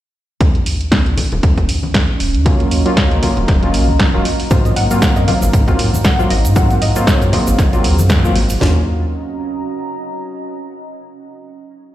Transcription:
0.41 D#2 C#4, kick, closed hi-hat, high conga
0.55 closed hi-hat
0.66 D#2, open hi-hat
0.81 closed hi-hat
0.92 kick, snare, closed hi-hat
1.02 F#3
1.06 C#2, closed hi-hat
1.17 open hi-hat, high conga, low conga
1.32 D#1, closed hi-hat, low conga
1.43 D#2, kick, closed hi-hat
1.58 D#1, kick, closed hi-hat
1.69 D#2 D#5 A#5, open hi-hat
1.83 high conga
1.94 kick, snare, closed hi-hat
2.20 D#1, open hi-hat
2.34 D#2, closed hi-hat
2.45 F#3 A#3 C#4 F4, kick, closed hi-hat, high conga
2.60 closed hi-hat
2.71 D#2, open hi-hat
2.85 F#3 A#3 C#4 F4, closed hi-hat
2.97 kick, snare, closed hi-hat
3.11 C#2, closed hi-hat
3.22 F#3 A#3 C#4 F4, open hi-hat, high conga, low conga
3.36 D#1, closed hi-hat, low conga
3.48 D#1, kick, snare, closed hi-hat
3.62 F#3 A#3 C#4 F4, closed hi-hat
3.74 A#1, open hi-hat
3.88 C#2, high conga
3.99 kick, snare, closed hi-hat
4.14 D#1 F#3 A#3 C#4 F4
4.25 C4, open hi-hat
4.40 open hi-hat
4.51 G#2 F#3 A#3 C4 D#4 F4 C5, kick, closed hi-hat, high conga, shaker
4.65 D#5, closed hi-hat, shaker
4.76 G#2 F#5, open hi-hat
4.91 F#3 A#3 C4 F4, closed hi-hat, shaker
5.02 kick, snare, closed hi-hat, shaker
5.16 F#2 D#5, closed hi-hat, shaker
5.27 F#3 A#3 C4 F4 F5, open hi-hat, high conga, low conga
5.42 G#1, closed hi-hat, low conga, shaker
5.51 G#2 F5, kick, closed hi-hat, shaker
5.67 G#1 F#3 A#3 C4 F4, kick, closed hi-hat, shaker
5.79 G#2, open hi-hat
5.94 high conga, shaker
6.04 F#5, kick, snare, closed hi-hat, shaker
6.19 F#3 A#3 C4 F4 F5, shaker
6.30 G#1 D#5, open hi-hat
6.45 G#2, closed hi-hat, shaker
6.55 F#3 A#3 C4 F4 G#4 F#5, kick, closed hi-hat, high conga, shaker
6.70 closed hi-hat, shaker
6.82 G#2 D#5, open hi-hat
6.96 F#3 A#3 C4 F4, closed hi-hat, shaker
7.07 C#5, kick, snare, closed hi-hat, shaker
7.22 F#2, closed hi-hat, shaker
7.33 F#3 A#3 C4 F4 D#5, open hi-hat, high conga, low conga
7.47 G#1, closed hi-hat, low conga, shaker
7.58 G#1, kick, snare, closed hi-hat, shaker
7.73 F#3 A#3 C4 F4, closed hi-hat, shaker
7.84 D#2, open hi-hat
7.99 F#2, high conga, shaker
8.09 kick, snare, closed hi-hat, shaker
8.24 G#1 F#3 A#3 C4 F4, shaker
8.36 open hi-hat
8.50 open hi-hat, shaker
8.60 D#2 F#3 A#3 C#4 F4, snare, floor tom
8.70 F#4
8.78 D#5
8.85 A#5

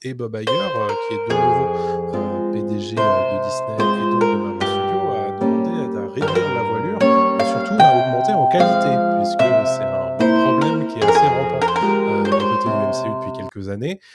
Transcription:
0.47 C5
0.89 A#4
1.30 F2 G#4
2.13 G#3 C4 F4
2.97 C3 C5
3.78 G#3 C4 F4 C5
4.21 A#4
4.60 G2 G4
5.41 G3 A#3 C#4
6.21 G2 A#4
6.28 C5
6.35 A#4
7.00 G3 A#3 C#4 C#5
7.40 F5
7.78 C3 G5
8.58 F3 G#3 C4 F5
9.39 C3 E5
10.19 A#3 C4 E4 C5
10.61 A#4
11.01 F2 G#4
11.08 A#4
11.15 G#4
11.62 A#4
11.68 C5
11.76 A#4
11.81 G#3 F4 G4
12.25 C5
12.32 C#5
12.40 C5
12.66 C3

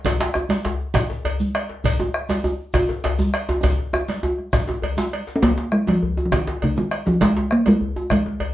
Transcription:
0.05 bombo low, cowbell, djembe slap, low conga, djembe bass, shekere
0.19 djembe slap, high conga
0.34 bombo rim, djembe tone
0.49 cowbell, djembe slap, high conga, shekere
0.64 djembe slap, high conga, djembe bass, shekere
0.94 bombo rim, bombo low, cowbell, djembe slap, high conga, low conga, shekere
1.10 bombo rim, djembe slap, djembe tone, shekere
1.25 cowbell, djembe bass
1.40 high conga, shekere
1.55 bombo rim, cowbell, djembe slap
1.69 djembe slap
1.84 bombo low, cowbell, djembe bass, low conga, shekere
1.99 djembe tone, high conga
2.14 bombo rim
2.29 cowbell, djembe slap, high conga, shekere
2.43 high conga, djembe tone, shekere
2.74 bombo rim, bombo low, cowbell, djembe tone, high conga, low conga, shekere
2.88 bombo rim, djembe slap, djembe tone, shekere
3.04 cowbell, djembe slap, djembe bass
3.19 high conga, djembe tone, shekere
3.34 bombo rim, cowbell, djembe slap
3.49 djembe slap, djembe tone
3.63 bombo low, cowbell, djembe slap, djembe tone, low conga, djembe bass, shekere
3.78 djembe tone
3.93 bombo rim, djembe tone
4.08 cowbell, djembe slap, high conga, shekere
4.23 bombo rim, djembe tone, high conga
4.38 bombo rim, high conga
4.53 bombo rim, bombo low, cowbell, djembe tone, high conga, low conga, shekere
4.67 bombo rim, djembe slap, djembe tone, high conga
4.82 cowbell, high conga, djembe bass
4.97 djembe slap, high conga, shekere
5.13 cowbell, high conga
5.27 djembe slap, shekere
5.36 C#4
5.42 A#3, bombo low, cowbell, djembe slap, high conga, djembe bass, low conga
5.58 djembe slap, djembe tone
5.72 G#3, bombo rim
5.87 F3, bombo rim, cowbell, djembe slap, high conga, djembe tone
6.03 high conga, djembe bass
6.17 djembe tone
6.26 F3
6.32 D#3, bombo rim, bombo low, cowbell, djembe slap, high conga, low conga
6.47 bombo rim, djembe slap, high conga, djembe tone
6.62 C#3, cowbell, djembe bass
6.76 D#3, djembe slap, high conga, djembe tone
6.91 bombo rim, cowbell, djembe slap
7.06 F3, djembe slap, high conga, djembe tone
7.21 G#3, bombo low, cowbell, djembe slap, high conga, djembe bass, low conga
7.35 djembe slap, djembe tone
7.51 A#3, bombo rim
7.66 G#3, bombo rim, cowbell, djembe slap, high conga, djembe tone
7.81 high conga, djembe bass
7.96 djembe tone
8.10 G#3, bombo rim, bombo low, cowbell, high conga, low conga
8.26 bombo rim, djembe slap, high conga, djembe tone
8.40 cowbell, djembe bass

